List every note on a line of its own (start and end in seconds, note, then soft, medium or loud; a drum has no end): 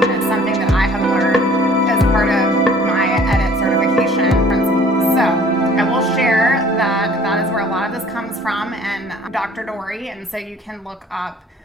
0.00 0.97 G3 medium
0.00 0.98 C4 medium
0.00 4.28 C4 medium
0.00 0.98 D4 medium
0.00 0.99 E4 medium
0.00 0.99 B4 medium
0.00 4.28 E5 medium
0.00 4.28 B5 medium
0.00 4.28 D6 medium
0.00 cross-stick loud
0.00 cabasa soft
0.21 cabasa soft
0.54 cabasa medium
0.69 kick loud
0.69 cabasa soft
0.88 cabasa soft
1.00 1.96 G3 medium
1.00 1.97 C4 medium
1.00 1.97 D4 medium
1.00 1.98 E4 medium
1.04 1.98 B4 medium
1.20 cabasa medium
1.34 cross-stick medium
1.34 cabasa soft
1.53 cabasa soft
1.86 cabasa medium
1.99 3.61 G3 medium
1.99 3.62 C4 medium
1.99 3.63 D4 medium
1.99 3.63 E4 medium
1.99 kick loud
1.99 cabasa medium
2.04 3.64 B4 medium
2.19 cabasa soft
2.53 cabasa medium
2.67 cross-stick medium
2.67 cabasa medium
2.85 cabasa soft
3.18 kick medium
3.18 cabasa medium
3.33 kick loud
3.33 cabasa soft
3.51 cabasa soft
3.64 4.27 G3 medium
3.64 4.29 C4 medium
3.64 4.32 D4 medium
3.64 4.30 E4 medium
3.68 4.33 B4 medium
3.84 cabasa medium
3.98 cross-stick medium
3.98 cabasa soft
4.17 cabasa soft
4.28 8.52 G3 medium
4.28 8.53 C4 medium
4.28 8.55 E4 medium
4.28 kick loud
4.32 8.05 F3 medium
4.32 8.05 C4 medium
4.32 8.56 F4 medium
4.32 8.05 A4 medium
4.32 8.58 A4 medium
4.32 8.05 E5 medium
4.32 8.05 G5 medium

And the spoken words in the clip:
And it's something that i have learned as part of my edit certification principles. So i will share that that is where a lot of this comes from and dr dory. And so you can look up